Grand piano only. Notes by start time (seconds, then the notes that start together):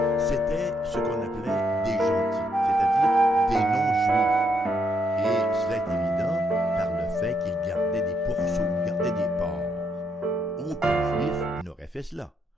Already playing: D2 A#3 F4 A4
0.94 A#3 F4 A4
1.47 G2
1.99 A#3 E4 A#4
3.02 A#3 E4 A#4
3.55 G#2
4.08 D4 E4 B4
4.65 G2
5.24 A3 E4 C#5
5.87 F2
6.50 A3 A4 D5
7.75 A3 A4 D5
8.38 F2
8.99 A3 A4 D5
10.22 A3 A4 D5
10.82 D2 F4 D5 F5
11.12 A3
11.41 A4